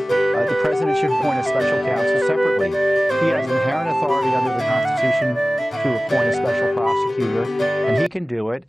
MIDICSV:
0, 0, Header, 1, 3, 480
1, 0, Start_track
1, 0, Key_signature, 1, "major"
1, 0, Tempo, 374532
1, 136, Time_signature, 4, 2, 24, 8
1, 10335, End_track
2, 0, Start_track
2, 0, Title_t, "Flute"
2, 0, Program_c, 0, 73
2, 120, Note_on_c, 0, 71, 87
2, 434, Note_on_c, 0, 74, 75
2, 453, Note_off_c, 0, 71, 0
2, 620, Note_on_c, 0, 71, 80
2, 639, Note_off_c, 0, 74, 0
2, 925, Note_on_c, 0, 78, 71
2, 944, Note_off_c, 0, 71, 0
2, 1053, Note_on_c, 0, 81, 65
2, 1073, Note_off_c, 0, 78, 0
2, 1099, Note_on_c, 0, 79, 91
2, 1118, Note_off_c, 0, 81, 0
2, 1398, Note_off_c, 0, 79, 0
2, 1405, Note_on_c, 0, 81, 85
2, 1572, Note_on_c, 0, 79, 88
2, 1591, Note_off_c, 0, 81, 0
2, 1873, Note_on_c, 0, 76, 78
2, 1892, Note_off_c, 0, 79, 0
2, 2055, Note_on_c, 0, 74, 96
2, 2074, Note_off_c, 0, 76, 0
2, 2345, Note_off_c, 0, 74, 0
2, 2352, Note_on_c, 0, 76, 81
2, 2529, Note_on_c, 0, 74, 88
2, 2548, Note_off_c, 0, 76, 0
2, 2843, Note_on_c, 0, 71, 74
2, 2862, Note_off_c, 0, 74, 0
2, 3010, Note_off_c, 0, 71, 0
2, 3018, Note_on_c, 0, 71, 90
2, 3300, Note_off_c, 0, 71, 0
2, 3333, Note_on_c, 0, 74, 83
2, 3408, Note_off_c, 0, 74, 0
2, 3494, Note_on_c, 0, 74, 87
2, 3975, Note_on_c, 0, 72, 104
2, 3994, Note_off_c, 0, 74, 0
2, 4272, Note_on_c, 0, 76, 89
2, 4291, Note_off_c, 0, 72, 0
2, 4449, Note_off_c, 0, 76, 0
2, 4466, Note_on_c, 0, 72, 90
2, 4768, Note_on_c, 0, 79, 88
2, 4787, Note_off_c, 0, 72, 0
2, 4942, Note_on_c, 0, 81, 99
2, 4961, Note_off_c, 0, 79, 0
2, 5240, Note_off_c, 0, 81, 0
2, 5248, Note_on_c, 0, 83, 88
2, 5415, Note_on_c, 0, 81, 88
2, 5435, Note_off_c, 0, 83, 0
2, 5732, Note_on_c, 0, 78, 84
2, 5751, Note_off_c, 0, 81, 0
2, 5903, Note_on_c, 0, 76, 101
2, 5923, Note_off_c, 0, 78, 0
2, 6216, Note_on_c, 0, 78, 89
2, 6235, Note_off_c, 0, 76, 0
2, 6376, Note_on_c, 0, 76, 92
2, 6395, Note_off_c, 0, 78, 0
2, 6690, Note_on_c, 0, 74, 79
2, 6709, Note_off_c, 0, 76, 0
2, 6844, Note_off_c, 0, 74, 0
2, 6852, Note_on_c, 0, 74, 89
2, 7161, Note_on_c, 0, 76, 79
2, 7180, Note_off_c, 0, 74, 0
2, 7323, Note_off_c, 0, 76, 0
2, 7331, Note_on_c, 0, 78, 71
2, 7391, Note_on_c, 0, 76, 77
2, 7404, Note_off_c, 0, 78, 0
2, 7779, Note_off_c, 0, 76, 0
2, 7823, Note_on_c, 0, 74, 95
2, 8124, Note_on_c, 0, 78, 83
2, 8143, Note_off_c, 0, 74, 0
2, 8287, Note_off_c, 0, 78, 0
2, 8295, Note_on_c, 0, 74, 81
2, 8579, Note_off_c, 0, 74, 0
2, 8775, Note_on_c, 0, 83, 90
2, 9059, Note_off_c, 0, 83, 0
2, 9735, Note_on_c, 0, 74, 84
2, 10045, Note_on_c, 0, 76, 82
2, 10064, Note_off_c, 0, 74, 0
2, 10225, Note_on_c, 0, 74, 90
2, 10245, Note_off_c, 0, 76, 0
2, 10335, Note_off_c, 0, 74, 0
2, 10335, End_track
3, 0, Start_track
3, 0, Title_t, "Bouzouki"
3, 0, Program_c, 1, 25
3, 0, Note_on_c, 1, 57, 49
3, 121, Note_on_c, 1, 43, 68
3, 129, Note_on_c, 1, 50, 72
3, 134, Note_off_c, 1, 57, 0
3, 139, Note_on_c, 1, 59, 72
3, 143, Note_on_c, 1, 67, 82
3, 584, Note_off_c, 1, 43, 0
3, 599, Note_off_c, 1, 50, 0
3, 599, Note_on_c, 1, 43, 54
3, 611, Note_off_c, 1, 59, 0
3, 614, Note_on_c, 1, 50, 52
3, 626, Note_on_c, 1, 59, 56
3, 629, Note_off_c, 1, 67, 0
3, 634, Note_on_c, 1, 67, 62
3, 1378, Note_off_c, 1, 67, 0
3, 1383, Note_on_c, 1, 67, 45
3, 1386, Note_off_c, 1, 59, 0
3, 1392, Note_off_c, 1, 43, 0
3, 1400, Note_off_c, 1, 50, 0
3, 1402, Note_on_c, 1, 59, 42
3, 1422, Note_on_c, 1, 50, 39
3, 1559, Note_on_c, 1, 43, 54
3, 1561, Note_off_c, 1, 50, 0
3, 1566, Note_off_c, 1, 67, 0
3, 1569, Note_off_c, 1, 59, 0
3, 1576, Note_on_c, 1, 50, 58
3, 1584, Note_on_c, 1, 59, 58
3, 1595, Note_on_c, 1, 67, 62
3, 1847, Note_off_c, 1, 67, 0
3, 1862, Note_on_c, 1, 67, 48
3, 1867, Note_off_c, 1, 59, 0
3, 1872, Note_off_c, 1, 43, 0
3, 1881, Note_off_c, 1, 50, 0
3, 1882, Note_on_c, 1, 59, 45
3, 1902, Note_on_c, 1, 50, 40
3, 2045, Note_off_c, 1, 67, 0
3, 2046, Note_off_c, 1, 50, 0
3, 2049, Note_on_c, 1, 43, 69
3, 2055, Note_off_c, 1, 59, 0
3, 2061, Note_on_c, 1, 50, 72
3, 2071, Note_on_c, 1, 59, 80
3, 2073, Note_on_c, 1, 67, 80
3, 2499, Note_off_c, 1, 43, 0
3, 2514, Note_off_c, 1, 50, 0
3, 2515, Note_on_c, 1, 43, 54
3, 2525, Note_off_c, 1, 59, 0
3, 2530, Note_on_c, 1, 50, 58
3, 2541, Note_on_c, 1, 59, 59
3, 2546, Note_off_c, 1, 67, 0
3, 2551, Note_on_c, 1, 67, 62
3, 3309, Note_off_c, 1, 43, 0
3, 3311, Note_off_c, 1, 67, 0
3, 3316, Note_on_c, 1, 67, 47
3, 3317, Note_off_c, 1, 50, 0
3, 3319, Note_off_c, 1, 59, 0
3, 3334, Note_on_c, 1, 59, 45
3, 3352, Note_on_c, 1, 50, 41
3, 3477, Note_off_c, 1, 50, 0
3, 3479, Note_on_c, 1, 43, 55
3, 3489, Note_off_c, 1, 59, 0
3, 3491, Note_off_c, 1, 67, 0
3, 3492, Note_on_c, 1, 50, 62
3, 3504, Note_on_c, 1, 59, 58
3, 3515, Note_on_c, 1, 67, 62
3, 3774, Note_off_c, 1, 67, 0
3, 3790, Note_on_c, 1, 67, 52
3, 3792, Note_off_c, 1, 43, 0
3, 3796, Note_off_c, 1, 59, 0
3, 3798, Note_off_c, 1, 50, 0
3, 3812, Note_on_c, 1, 59, 43
3, 3826, Note_on_c, 1, 50, 42
3, 3962, Note_on_c, 1, 45, 71
3, 3968, Note_off_c, 1, 67, 0
3, 3971, Note_off_c, 1, 50, 0
3, 3976, Note_on_c, 1, 52, 73
3, 3977, Note_off_c, 1, 59, 0
3, 3982, Note_on_c, 1, 60, 74
3, 3990, Note_on_c, 1, 67, 80
3, 4429, Note_off_c, 1, 45, 0
3, 4445, Note_on_c, 1, 45, 52
3, 4448, Note_off_c, 1, 52, 0
3, 4452, Note_off_c, 1, 60, 0
3, 4453, Note_on_c, 1, 52, 59
3, 4461, Note_off_c, 1, 67, 0
3, 4468, Note_on_c, 1, 60, 60
3, 4479, Note_on_c, 1, 67, 67
3, 5218, Note_off_c, 1, 67, 0
3, 5234, Note_off_c, 1, 45, 0
3, 5234, Note_on_c, 1, 67, 45
3, 5238, Note_off_c, 1, 60, 0
3, 5254, Note_on_c, 1, 60, 44
3, 5267, Note_off_c, 1, 52, 0
3, 5272, Note_on_c, 1, 52, 39
3, 5397, Note_off_c, 1, 52, 0
3, 5398, Note_on_c, 1, 45, 53
3, 5409, Note_off_c, 1, 60, 0
3, 5410, Note_off_c, 1, 67, 0
3, 5413, Note_on_c, 1, 52, 60
3, 5424, Note_on_c, 1, 60, 61
3, 5437, Note_on_c, 1, 67, 65
3, 5689, Note_off_c, 1, 67, 0
3, 5704, Note_on_c, 1, 67, 51
3, 5707, Note_off_c, 1, 60, 0
3, 5711, Note_off_c, 1, 45, 0
3, 5718, Note_off_c, 1, 52, 0
3, 5722, Note_on_c, 1, 60, 46
3, 5739, Note_on_c, 1, 52, 40
3, 5879, Note_on_c, 1, 45, 69
3, 5883, Note_off_c, 1, 52, 0
3, 5885, Note_off_c, 1, 67, 0
3, 5888, Note_on_c, 1, 50, 76
3, 5892, Note_off_c, 1, 60, 0
3, 5897, Note_on_c, 1, 62, 73
3, 5904, Note_on_c, 1, 64, 73
3, 6337, Note_off_c, 1, 45, 0
3, 6352, Note_on_c, 1, 45, 54
3, 6366, Note_off_c, 1, 50, 0
3, 6371, Note_on_c, 1, 50, 55
3, 6375, Note_off_c, 1, 62, 0
3, 6375, Note_off_c, 1, 64, 0
3, 6381, Note_on_c, 1, 62, 63
3, 6390, Note_on_c, 1, 64, 60
3, 7131, Note_off_c, 1, 64, 0
3, 7146, Note_on_c, 1, 64, 50
3, 7149, Note_off_c, 1, 45, 0
3, 7165, Note_off_c, 1, 62, 0
3, 7170, Note_on_c, 1, 62, 40
3, 7182, Note_off_c, 1, 50, 0
3, 7187, Note_on_c, 1, 50, 41
3, 7320, Note_off_c, 1, 50, 0
3, 7322, Note_on_c, 1, 45, 58
3, 7327, Note_off_c, 1, 64, 0
3, 7334, Note_off_c, 1, 62, 0
3, 7335, Note_on_c, 1, 50, 55
3, 7350, Note_on_c, 1, 62, 64
3, 7360, Note_on_c, 1, 64, 65
3, 7614, Note_off_c, 1, 64, 0
3, 7629, Note_on_c, 1, 64, 43
3, 7632, Note_off_c, 1, 62, 0
3, 7633, Note_off_c, 1, 45, 0
3, 7640, Note_off_c, 1, 50, 0
3, 7647, Note_on_c, 1, 62, 42
3, 7668, Note_on_c, 1, 50, 39
3, 7799, Note_off_c, 1, 50, 0
3, 7803, Note_on_c, 1, 43, 67
3, 7808, Note_off_c, 1, 64, 0
3, 7814, Note_on_c, 1, 50, 69
3, 7818, Note_off_c, 1, 62, 0
3, 7824, Note_on_c, 1, 59, 70
3, 7827, Note_on_c, 1, 67, 78
3, 8258, Note_off_c, 1, 43, 0
3, 8273, Note_on_c, 1, 43, 55
3, 8274, Note_off_c, 1, 50, 0
3, 8286, Note_off_c, 1, 59, 0
3, 8290, Note_on_c, 1, 50, 53
3, 8301, Note_on_c, 1, 59, 55
3, 8306, Note_off_c, 1, 67, 0
3, 8311, Note_on_c, 1, 67, 55
3, 9058, Note_off_c, 1, 59, 0
3, 9063, Note_off_c, 1, 67, 0
3, 9063, Note_on_c, 1, 67, 44
3, 9070, Note_off_c, 1, 43, 0
3, 9078, Note_off_c, 1, 50, 0
3, 9087, Note_on_c, 1, 59, 46
3, 9101, Note_on_c, 1, 50, 40
3, 9226, Note_off_c, 1, 50, 0
3, 9231, Note_on_c, 1, 43, 67
3, 9242, Note_off_c, 1, 59, 0
3, 9246, Note_off_c, 1, 67, 0
3, 9248, Note_on_c, 1, 50, 63
3, 9257, Note_on_c, 1, 59, 66
3, 9269, Note_on_c, 1, 67, 63
3, 9527, Note_off_c, 1, 67, 0
3, 9543, Note_on_c, 1, 67, 58
3, 9549, Note_off_c, 1, 43, 0
3, 9550, Note_off_c, 1, 59, 0
3, 9557, Note_off_c, 1, 50, 0
3, 9565, Note_on_c, 1, 59, 49
3, 9581, Note_on_c, 1, 50, 46
3, 9722, Note_off_c, 1, 50, 0
3, 9726, Note_off_c, 1, 67, 0
3, 9726, Note_on_c, 1, 43, 67
3, 9731, Note_off_c, 1, 59, 0
3, 9738, Note_on_c, 1, 50, 67
3, 9747, Note_on_c, 1, 59, 77
3, 9755, Note_on_c, 1, 67, 75
3, 10187, Note_off_c, 1, 43, 0
3, 10200, Note_off_c, 1, 50, 0
3, 10202, Note_on_c, 1, 43, 57
3, 10211, Note_off_c, 1, 59, 0
3, 10215, Note_on_c, 1, 50, 59
3, 10227, Note_on_c, 1, 59, 59
3, 10233, Note_off_c, 1, 67, 0
3, 10238, Note_on_c, 1, 67, 64
3, 10335, Note_off_c, 1, 43, 0
3, 10335, Note_off_c, 1, 50, 0
3, 10335, Note_off_c, 1, 59, 0
3, 10335, Note_off_c, 1, 67, 0
3, 10335, End_track
0, 0, End_of_file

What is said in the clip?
Uh, the president should appoint a special counsel separately. He has inherent authority under the Constitution to appoint a special prosecutor, and he can do it.